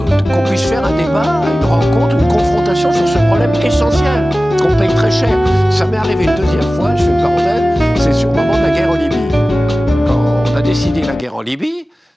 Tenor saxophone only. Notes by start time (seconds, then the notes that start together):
0.11 D4
0.30 C4
0.88 D#4
1.07 C#4
1.26 F4
1.47 D#4
1.65 C#4
2.23 F4
3.19 E4
3.39 D4
3.96 F#4
4.15 E4
4.34 G#4
4.53 F#4
4.74 E4
5.30 F#4
6.27 E4
6.47 D4
6.84 F4
7.80 D#4
7.99 C#4
8.37 E4
9.33 D4
9.53 C#4
9.91 D4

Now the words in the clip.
qu'on puisse faire un débat, une rencontre, une confrontation sur ce problème essentiel, qu'on paye très cher. Ça m'est arrivé une deuxième fois, je fais une parenthèse, c'est au moment de la guerre en Libye. Quand on a décidé la guerre en Libye,